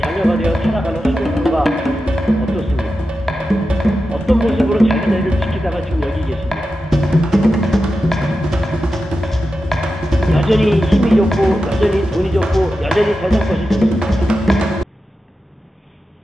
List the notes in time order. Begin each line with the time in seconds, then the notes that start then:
0.03 bombo rim, high conga
0.14 bombo rim, djembe slap, high conga
0.24 A3, djembe tone
0.36 djembe slap, high conga
0.44 bombo low, cowbell, djembe bass, low conga
0.55 bombo rim, djembe slap
0.64 A3, high conga
0.85 cowbell, djembe slap, djembe tone
0.96 djembe slap, high conga
1.05 C4, bombo low, low conga
1.17 bombo rim, cowbell
1.25 D4, djembe slap, djembe bass
1.37 D4, djembe slap, high conga
1.46 E4, cowbell, djembe slap
1.57 bombo low, low conga
1.66 D4, bombo rim, high conga
1.77 cowbell, djembe slap
1.85 C4, bombo rim, djembe tone
1.97 djembe slap, high conga
2.06 bombo low, cowbell, djembe bass, low conga
2.18 bombo rim, djembe slap
2.28 A3, high conga
2.48 G3, cowbell, djembe slap, djembe tone
2.59 djembe slap, high conga
2.68 bombo low, djembe slap, low conga
2.79 bombo rim, cowbell
2.88 djembe slap, djembe bass
2.99 bombo rim, djembe slap, djembe tone, high conga
3.09 cowbell, djembe slap
3.19 bombo low, low conga
3.28 bombo rim, high conga
3.40 cowbell, djembe slap
3.49 G3, bombo rim, djembe tone
3.61 djembe slap, high conga
3.69 bombo low, cowbell, djembe bass, low conga
3.80 bombo rim, djembe slap
3.85 G3 A3
3.90 high conga
4.09 cowbell, djembe slap, djembe tone
4.21 djembe slap, high conga
4.29 A3, bombo low, djembe slap, low conga
4.41 bombo rim, cowbell
4.49 C4, djembe slap, djembe bass
4.60 C4, bombo rim, djembe slap, high conga, djembe tone
4.71 cowbell, djembe slap
4.75 C4
4.80 A3, bombo low, low conga
4.90 bombo rim, high conga
5.03 cowbell, djembe slap
5.07 G3 A3
5.11 bombo rim, djembe tone
5.21 djembe slap, high conga
5.30 bombo low, cowbell, djembe slap, low conga, djembe bass
5.42 bombo rim, djembe slap
5.51 djembe slap, high conga
5.63 djembe slap
5.72 bombo rim, cowbell, djembe slap, djembe tone
5.82 bombo rim, djembe slap, high conga
5.91 bombo low, high conga, low conga
6.02 bombo rim, cowbell, high conga
6.12 bombo rim, djembe slap, high conga, djembe bass
6.23 djembe slap, high conga
6.32 cowbell, high conga
6.42 bombo low, djembe slap, high conga, low conga
6.51 bombo rim, djembe slap, high conga
6.63 bombo rim, cowbell, djembe slap, high conga
6.72 djembe tone
6.84 high conga
6.92 D3, bombo low, cowbell, djembe tone, low conga, djembe bass, shekere
7.03 bombo rim, djembe slap, djembe tone, shekere
7.12 E3, bombo rim, high conga
7.23 djembe slap
7.32 G3, cowbell, djembe slap, high conga, djembe tone, shekere
7.43 A3, djembe slap, djembe tone, high conga
7.52 G3, djembe tone, low conga, djembe bass
7.63 bombo rim, cowbell, shekere
7.72 G3, bombo low, djembe slap, shekere
7.83 djembe slap, high conga, djembe tone
7.93 cowbell
8.03 E3, bombo rim, high conga, low conga, djembe bass
8.12 bombo rim, djembe slap, high conga, shekere
8.22 D3, cowbell, djembe slap, shekere
8.31 C3, djembe tone
8.43 djembe slap, high conga, djembe tone, shekere
8.52 bombo low, cowbell, djembe slap, low conga, djembe bass, shekere
8.63 bombo rim, djembe slap, shekere
8.72 bombo rim, high conga, djembe tone
8.83 djembe slap, djembe tone
8.92 cowbell, djembe slap, djembe tone, high conga, shekere
9.02 djembe slap, high conga
9.11 djembe tone, djembe bass, low conga
9.23 bombo rim, cowbell, shekere
9.32 bombo low, djembe slap, shekere
9.43 djembe slap, djembe tone, high conga
9.53 cowbell
9.62 bombo rim, high conga, low conga, djembe bass
9.72 bombo rim, djembe slap, high conga, shekere
9.83 cowbell, djembe slap, shekere
9.92 djembe tone
10.03 djembe slap, high conga, djembe tone, shekere
10.11 bombo low, cowbell, djembe tone, low conga, djembe bass, shekere
10.23 bombo rim, djembe slap, djembe bass, shekere
10.28 E3, high conga
10.32 D3, bombo rim
10.43 djembe slap
10.51 cowbell, high conga, djembe tone, shekere
10.62 djembe slap, high conga, djembe tone
10.72 E3, djembe tone, djembe bass
10.82 bombo rim, cowbell, djembe bass, shekere
10.91 G3, bombo low, djembe slap, shekere
11.02 djembe slap, high conga, djembe tone
11.11 A3, cowbell
11.23 bombo rim, djembe tone, high conga, low conga, djembe bass
11.32 bombo rim, djembe slap, high conga, djembe tone, shekere
11.43 cowbell, djembe slap, djembe bass, shekere
11.47 A3
11.51 G3, djembe tone
11.63 djembe slap, high conga, shekere
11.72 bombo low, cowbell, low conga, djembe bass, shekere
11.83 bombo rim, djembe slap, djembe tone, high conga
11.92 djembe tone, high conga, shekere
12.03 djembe bass
12.11 bombo rim, cowbell, high conga, djembe tone, shekere
12.23 djembe slap, high conga
12.32 high conga, low conga, djembe bass
12.42 bombo rim, cowbell, djembe slap, shekere
12.44 djembe slap
12.51 bombo low, shekere
12.63 djembe slap, high conga, djembe tone
12.72 bombo rim, cowbell
12.83 djembe slap, high conga, low conga, djembe bass
12.91 bombo rim, djembe slap, high conga, shekere
13.03 cowbell, djembe slap, shekere
13.11 bombo rim, djembe tone
13.22 high conga
13.30 A3, bombo low, cowbell, low conga, djembe bass, shekere
13.41 bombo rim, djembe slap, shekere
13.51 G3, high conga
13.63 djembe slap
13.70 G3, cowbell, djembe tone, high conga, shekere
13.81 A3, djembe slap, high conga
13.91 djembe bass, low conga
14.02 bombo rim, cowbell, djembe slap, shekere
14.09 G3, bombo low, djembe slap, shekere
14.22 djembe slap, djembe tone, high conga, djembe bass
14.29 A3, cowbell, djembe slap
14.42 bombo rim, high conga, low conga, djembe bass
14.48 G3, bombo rim, djembe slap, high conga, djembe bass, shekere
14.60 G3, cowbell, djembe slap, shekere
14.63 djembe slap
14.71 djembe tone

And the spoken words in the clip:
자녀가 되어 살아가는 하루하루가 어떻습니까? 어떤 모습으로 자기 자리를 지키다가 지금 여기 계십니까? 여전히 힘이 좋고, 여전히 돈이 좋고, 여전히 세상 것이 좋습니까?